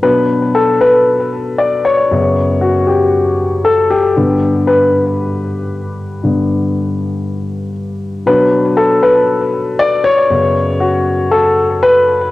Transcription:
X:1
M:4/4
L:1/16
Q:1/4=59
K:Bm
V:1 name="Grand piano"
B2 A B3 d c3 F G3 A G- | G2 B12 z2 | B2 A B3 d c3 F2 A2 B2 |]
V:2 name="Grand piano" clef=bass
[B,,F,D]2 z6 [F,,C,B,]6 z2 | [G,,D,B,]2 z6 [G,,D,B,]2 z6 | [B,,F,D]8 [F,,C,B,]6 z2 |]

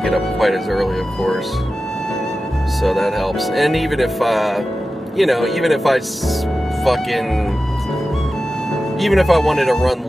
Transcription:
X:1
M:4/4
L:1/16
Q:"Swing 16ths" 1/4=73
K:A
V:1 name="Flute"
f4 b3 c' a4 a4 | f3 z e4 z6 f2- | f4 b3 c' a4 a4 |]
V:2 name="Grand piano"
[A,EFBc]4 z2 [A,EFBc]3 z [A,EFBc]4 z2 | [A,EFBc]2 z [A,EFBe]2 z [A,EFB=c^c]3 z [A,EFBc]3 z [D,A,EFGc]2- | [D,A,EFGc]4 z2 [D,A,EFGc]3 z [D,G,A,EFc]4 z2 |]
V:3 name="Fingered electric bass" clef=bass
A,,,2 z G,,, A,,,2 z B,,, z4 C,,2 z G,,, | z2 A,,,2 z8 z2 D,,2- | D,,2 z C,, B,,,2 z C,, z4 D,,2 z ^D,, |]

